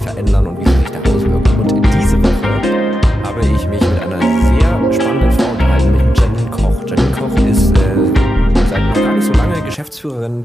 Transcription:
0.00 2.60 C3 medium
0.00 2.60 G#3 medium
0.00 2.60 A#3 medium
0.00 2.60 G4 medium
0.08 closed hi-hat soft
0.26 0.42 G#1 medium
0.26 closed hi-hat medium
0.65 0.82 C2 medium
0.65 muted clean electric guitar stroke soft
0.65 snare loud
0.65 closed hi-hat medium
0.85 muted clean electric guitar stroke medium
1.04 1.60 G#3 medium
1.04 1.60 C4 medium
1.04 1.60 D#4 medium
1.04 1.60 G4 medium
1.04 1.61 A#4 medium
1.04 muted clean electric guitar stroke loud
1.04 kick medium
1.04 closed hi-hat medium
1.25 1.41 D#1 medium
1.25 muted clean electric guitar stroke soft
1.45 kick loud
1.45 closed hi-hat medium
1.63 2.60 G#3 medium
1.63 2.61 C4 medium
1.63 2.61 D#4 medium
1.63 2.61 G4 medium
1.63 2.62 A#4 medium
1.84 2.14 C4 loud
1.84 2.14 G4 loud
1.84 2.14 A#4 loud
1.84 kick loud
1.84 closed hi-hat medium
2.04 2.35 D#1 medium
2.24 snare loud
2.24 closed hi-hat medium
2.43 2.59 G#1 medium
2.43 2.62 C4 medium
2.43 2.63 G4 medium
2.43 2.63 A#4 medium
2.63 4.19 F3 medium
2.63 2.97 G#3 medium
2.63 6.15 C#4 medium
2.63 2.97 C#4 medium
2.63 3.58 D#4 medium
2.63 4.20 D#4 medium
2.63 2.97 D#4 medium
2.63 3.58 F4 medium
2.63 2.98 F4 medium
2.63 6.15 C5 medium
2.63 3.59 C5 medium
2.63 2.98 C5 medium
2.63 closed hi-hat medium
3.02 kick loud
3.02 closed hi-hat medium
3.24 closed hi-hat medium
3.42 3.58 C#2 medium
3.42 closed hi-hat medium
3.62 3.78 F2 soft
3.81 3.98 F2 medium
3.81 muted clean electric guitar stroke soft
3.81 snare loud
3.81 closed hi-hat medium
4.02 muted clean electric guitar stroke medium
4.21 8.91 A#3 medium
4.21 4.76 A#3 medium
4.21 4.85 C#4 medium
4.21 4.76 C#4 medium
4.21 6.16 E4 medium
4.21 4.85 E4 medium
4.21 4.76 E4 medium
4.21 4.77 G4 medium
4.21 4.85 A#4 medium
4.21 4.77 C5 medium
4.21 closed hi-hat medium
4.41 4.56 C2 medium
4.60 kick loud
4.60 closed hi-hat medium
4.80 6.16 A#3 medium
4.80 6.16 C#4 medium
4.80 6.17 E4 medium
4.80 6.17 G4 medium
4.80 6.17 C5 loud
5.00 5.30 C#4 loud
5.00 5.30 E4 medium
5.00 5.30 G4 loud
5.00 closed hi-hat medium
5.20 5.35 A#1 medium
5.39 snare loud
5.39 closed hi-hat medium
5.60 6.12 C2 loud
5.60 5.79 C#4 medium
5.60 5.79 E4 medium
5.60 5.79 A#4 medium
5.79 closed hi-hat medium
5.99 muted clean electric guitar stroke soft
6.18 8.92 C3 medium
6.18 8.92 G#3 medium
6.18 8.92 G4 medium
6.18 kick loud
6.18 closed hi-hat medium
6.38 closed hi-hat soft
6.58 6.74 G#1 loud
6.58 closed hi-hat medium
6.97 7.13 C2 medium
6.97 muted clean electric guitar stroke soft
6.97 snare loud
6.97 closed hi-hat medium
7.17 muted clean electric guitar stroke medium
7.36 7.92 G#3 medium
7.36 7.92 C4 medium
7.36 7.92 D#4 medium
7.36 7.92 G4 medium
7.36 7.92 A#4 medium
7.36 muted clean electric guitar stroke loud
7.36 kick medium
7.36 closed hi-hat medium
7.57 7.72 D#1 medium
7.57 muted clean electric guitar stroke soft
7.75 kick loud
7.75 closed hi-hat medium
7.95 8.92 G#3 medium
7.95 8.92 C4 medium
7.95 8.92 D#4 medium
7.95 8.93 G4 medium
7.95 8.93 A#4 medium
8.15 8.46 C4 loud
8.15 8.46 G4 loud
8.15 8.46 A#4 loud
8.15 kick loud
8.15 closed hi-hat medium
8.36 8.67 D#1 medium
8.55 snare loud
8.55 closed hi-hat medium
8.75 8.91 G#1 medium
8.75 8.94 C4 medium
8.75 8.95 G4 medium
8.75 8.95 A#4 medium
8.94 9.74 C#3 medium
8.94 9.74 F3 medium
8.94 9.29 G#3 medium
8.94 9.29 C#4 medium
8.94 9.74 D#4 loud
8.94 9.74 D#4 medium
8.94 9.29 D#4 medium
8.94 9.74 F4 medium
8.94 9.29 F4 medium
8.94 9.74 C5 medium
8.94 9.74 C5 loud
8.94 9.29 C5 medium
8.94 closed hi-hat medium
9.34 kick loud
9.34 closed hi-hat medium
9.55 closed hi-hat soft

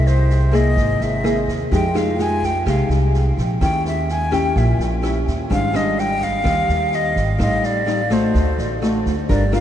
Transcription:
0.00 0.73 C2 medium
0.00 0.74 C3 medium
0.00 0.49 A#3 medium
0.00 0.49 E4 medium
0.00 0.49 G#4 medium
0.06 0.57 C5 medium
0.06 snare soft
0.30 snare soft
0.51 1.19 A#3 medium
0.51 1.20 E4 medium
0.51 1.20 G#4 medium
0.51 1.04 D#5 medium
0.51 kick soft
0.51 cross-stick medium
0.51 snare soft
0.76 0.99 G#1 medium
0.76 1.69 C3 medium
0.76 kick medium
0.76 snare soft
1.00 1.44 G#1 medium
1.00 1.49 E5 medium
1.00 snare soft
1.23 1.69 A#3 medium
1.23 1.69 E4 soft
1.23 1.69 G#4 medium
1.23 cross-stick medium
1.23 snare soft
1.48 1.70 D#2 medium
1.48 kick soft
1.48 snare soft
1.71 2.62 F2 medium
1.71 2.64 F3 medium
1.71 1.85 G#3 medium
1.71 1.85 D#4 medium
1.71 1.85 G4 medium
1.71 1.98 G5 medium
1.71 kick medium
1.71 snare soft
1.94 2.14 G#3 medium
1.94 2.15 D#4 medium
1.94 2.15 G4 medium
1.94 2.22 F5 medium
1.94 cross-stick medium
1.94 snare soft
2.18 2.49 G#3 medium
2.18 2.49 D#4 medium
2.18 2.49 G4 medium
2.18 2.47 G#5 loud
2.18 snare soft
2.43 2.67 G5 medium
2.43 kick soft
2.43 snare soft
2.65 2.88 C2 medium
2.65 3.58 C3 medium
2.65 3.29 G#3 medium
2.65 3.30 D#4 medium
2.65 3.30 G4 medium
2.65 2.89 F5 medium
2.65 kick medium
2.65 cross-stick medium
2.65 snare soft
2.89 3.33 C2 medium
2.89 snare soft
3.14 snare soft
3.37 3.59 A#1 medium
3.37 kick soft
3.37 snare soft
3.61 4.52 D#2 medium
3.61 4.53 D#3 medium
3.61 4.08 C#4 medium
3.61 4.08 E4 medium
3.61 4.09 G4 medium
3.61 3.84 G5 medium
3.61 kick medium
3.61 cross-stick medium
3.61 snare soft
3.85 4.13 E5 medium
3.85 snare soft
4.09 4.35 G#5 loud
4.09 snare soft
4.31 4.99 C#4 medium
4.31 4.99 E4 medium
4.31 4.99 G4 medium
4.31 4.59 G5 medium
4.31 kick soft
4.31 cross-stick medium
4.31 snare soft
4.55 4.78 A#1 medium
4.55 5.48 A#2 medium
4.55 4.80 E5 medium
4.55 kick medium
4.55 snare soft
4.79 5.23 A#1 medium
4.79 snare soft
5.02 5.48 C#4 medium
5.02 5.48 E4 medium
5.02 5.48 G4 medium
5.02 cross-stick medium
5.02 snare soft
5.27 5.49 D#2 medium
5.27 kick soft
5.27 snare soft
5.50 6.41 G#1 medium
5.50 6.42 G#2 medium
5.50 5.70 G3 medium
5.50 5.70 C4 medium
5.50 5.70 D4 medium
5.50 5.78 F5 loud
5.50 kick medium
5.50 snare soft
5.73 6.41 G3 medium
5.73 6.41 C4 medium
5.73 6.41 D4 medium
5.73 6.01 D#5 medium
5.73 cross-stick medium
5.73 snare soft
5.98 6.25 G5 loud
5.98 snare soft
6.21 6.96 F5 loud
6.21 kick soft
6.21 snare soft
6.44 6.67 D#2 medium
6.44 7.37 D#3 medium
6.44 7.35 G3 medium
6.44 7.35 C4 medium
6.44 kick medium
6.44 cross-stick medium
6.44 snare soft
6.69 7.13 D#2 medium
6.69 snare soft
6.92 7.41 D#5 medium
6.92 snare soft
7.16 7.38 G#1 medium
7.16 kick soft
7.16 snare soft
7.38 8.30 A1 medium
7.38 8.31 A2 medium
7.38 7.82 G3 medium
7.38 7.83 C4 medium
7.38 7.83 D#4 medium
7.38 7.66 D#5 medium
7.38 kick medium
7.38 cross-stick medium
7.38 snare soft
7.63 8.14 D5 loud
7.63 snare soft
7.86 8.00 G3 medium
7.86 8.01 C4 medium
7.86 8.01 D#4 medium
7.86 snare soft
8.10 8.77 A3 medium
8.10 8.78 C4 medium
8.10 8.78 F#4 medium
8.10 8.83 C5 medium
8.10 kick soft
8.10 cross-stick medium
8.10 snare soft
8.34 8.56 D2 medium
8.34 9.26 D3 medium
8.34 kick medium
8.34 snare soft
8.58 9.02 A1 medium
8.58 snare soft
8.82 9.13 A3 medium
8.82 9.13 C4 medium
8.82 9.14 F#4 medium
8.82 cross-stick medium
8.82 snare soft
9.06 9.28 D2 medium
9.06 kick soft
9.06 snare soft
9.29 9.61 G1 medium
9.29 9.61 G3 medium
9.29 9.43 D4 medium
9.29 9.43 F4 medium
9.29 9.43 A#4 medium
9.29 9.52 D5 medium
9.29 kick medium
9.29 snare soft
9.52 9.61 D4 medium
9.52 9.61 F4 medium
9.52 9.61 A#4 medium
9.52 9.61 F5 loud
9.52 cross-stick medium
9.52 snare soft

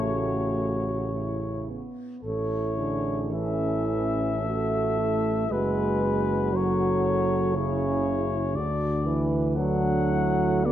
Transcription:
0.00 1.90 A1 soft
0.00 1.89 C#3 soft
0.00 1.08 A3 medium
0.00 1.08 F#4 medium
0.00 1.65 C#5 soft
1.12 1.68 E4 soft
1.69 2.24 B3 soft
2.22 5.46 A1 soft
2.22 3.33 E4 soft
2.22 2.73 A4 soft
2.22 3.28 C#5 soft
2.77 3.32 D3 medium
2.77 3.31 G#4 soft
3.31 4.42 E3 medium
3.31 4.48 C#4 soft
3.31 5.50 A4 soft
3.31 5.53 E5 soft
4.42 5.47 A3 medium
4.42 5.00 F#4 soft
4.99 5.51 E4 soft
5.48 8.57 F#1 soft
5.48 6.54 G#3 medium
5.48 6.02 F#4 soft
5.48 6.38 B4 soft
5.48 6.58 B4 soft
6.03 7.59 F#4 soft
6.53 7.56 F#3 medium
6.53 7.55 A4 soft
6.53 7.56 C#5 soft
7.55 8.56 C#3 medium
7.55 8.57 E4 soft
7.55 8.57 G#4 soft
7.55 8.57 C#5 soft
8.56 10.71 D2 medium
8.56 9.29 D4 soft
8.56 9.06 F#4 soft
8.56 9.29 D5 soft
9.05 9.59 E3 medium
9.05 9.56 B4 medium
9.56 10.66 F#3 medium
9.56 10.12 D4 medium
9.56 10.71 A4 soft
9.56 10.67 F#5 medium
10.11 10.66 E4 medium
10.64 10.71 B3 medium
10.64 10.71 F#4 medium
10.64 10.71 D5 soft

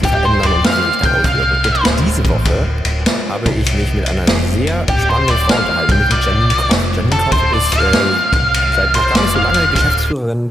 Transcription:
0.03 0.40 D1 medium
0.03 0.24 G4 medium
0.03 kick medium
0.03 ride medium
0.25 0.44 C5 medium
0.43 0.62 D1 medium
0.43 0.65 D5 medium
0.43 ride medium
0.64 1.04 F5 medium
0.64 snare loud
0.64 ride medium
1.03 1.23 C2 medium
1.03 1.25 G5 medium
1.03 kick loud
1.03 ride medium
1.24 1.81 C2 medium
1.24 1.84 F5 loud
1.24 kick loud
1.24 ride medium
1.64 ride medium
1.85 2.22 D1 medium
1.85 snare loud
1.85 ride medium
2.24 2.44 A1 medium
2.24 kick medium
2.24 ride medium
2.45 2.83 D1 medium
2.45 kick medium
2.45 ride medium
2.85 3.05 D1 medium
2.85 ride medium
3.06 snare medium
3.06 ride medium
3.45 4.24 C2 medium
3.45 kick loud
3.45 ride medium
3.66 ride loud
4.06 ride medium
4.27 4.85 F1 medium
4.27 snare loud
4.27 ride medium
4.67 ride medium
4.88 5.26 D1 medium
4.88 5.09 G4 medium
4.88 kick loud
4.88 ride medium
5.09 5.29 C5 medium
5.28 5.48 D1 medium
5.28 5.50 D5 medium
5.28 ride medium
5.49 5.90 F5 medium
5.49 snare loud
5.49 ride medium
5.89 6.67 C2 medium
5.89 6.11 G5 loud
5.89 kick loud
5.89 ride medium
6.11 6.70 D5 medium
6.11 ride medium
6.50 ride medium
6.71 7.28 F1 medium
6.71 snare loud
6.71 ride medium
7.11 7.32 A4 medium
7.11 ride medium
7.31 7.69 D1 medium
7.31 7.52 C5 medium
7.31 kick medium
7.31 ride medium
7.53 7.73 D5 medium
7.72 7.92 D1 medium
7.72 8.91 F5 medium
7.72 ride medium
7.93 snare loud
7.93 ride medium
8.33 9.11 C2 medium
8.33 kick loud
8.33 ride medium
8.54 ride loud
8.94 9.14 C5 medium
8.94 ride medium
9.14 9.71 F1 medium
9.14 9.35 D5 medium
9.14 snare loud
9.14 ride medium
9.36 9.94 F5 loud
9.54 ride medium
9.75 10.12 D1 medium
9.75 kick medium
9.75 ride medium

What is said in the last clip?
sie verändern und wie sie sich da auswirken. Und diese Woche habe ich mich mit einer sehr spannenden Frau unterhalten, nämlich mit Janine Koch. Janine Koch ist äh, seit noch gar nicht so lange Geschäftsführerin